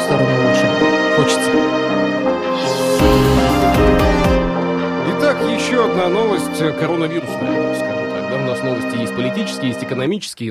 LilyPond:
<<
  \new Staff \with { instrumentName = "Violin section" } { \time 3/4 \key c \minor \tempo 4 = 74 ees''2. | c''4. f''8 ees''8 d''8~ | d''2. | ees''2. | }
  \new Staff \with { instrumentName = "Viola section" } { \time 3/4 \key c \minor << { bes'2. | aes'2. | bes'2~ bes'8. r16 | bes'2. | } \\ { c'2. | c'2.~ | c'2~ c'8. r16 | c'2. | } >> }
  \new Staff \with { instrumentName = "Felt piano" } { \time 3/4 \key c \minor c,8 g,8 <c' ees' bes'>8 c'8 <c' ees' bes'>8 g,8 | f,8 c8 <c' ees' aes'>8 c'8 <c' ees' aes'>8 c8 | f,8 c8 <c' d' bes'>8 c'8 <c' d' bes'>8 c8 | <c, c c' ees' bes' ees''>2. | }
  \new Staff \with { instrumentName = "Cello section" } { \clef bass \time 3/4 \key c \minor c2. | f,2.~ | f,2~ f,8. r16 | c,2. | }
>>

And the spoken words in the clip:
сторону улучшения. Хочется. Итак, еще одна новость э, коронавирусная, скажем так. Да, у нас новости есть политические, есть экономические,